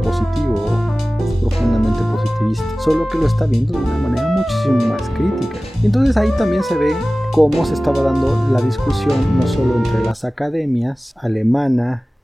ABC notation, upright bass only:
X:1
M:4/4
L:1/8
Q:"Swing" 1/4=190
K:Ddor
V:1 name="Upright bass" clef=bass
F,,,3 ^C,, A,,,4 | F,,,4 A,,,4 | F,,,4 A,,,3 C,, | D,,3 z A,,4 |
D,,3 z A,,,2 ^C,,2 | D,,4 A,,,3 C,, | D,,4 A,,3 A,, | [K:Gm] G,,2 F,,2 D,,2 C,,2 |]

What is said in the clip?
positivo, ojo, es profundamente positivista, solo que lo está viendo de una manera muchísimo más crítica. Y entonces ahí también se ve cómo se estaba dando la discusión no solo entre las academias alemana,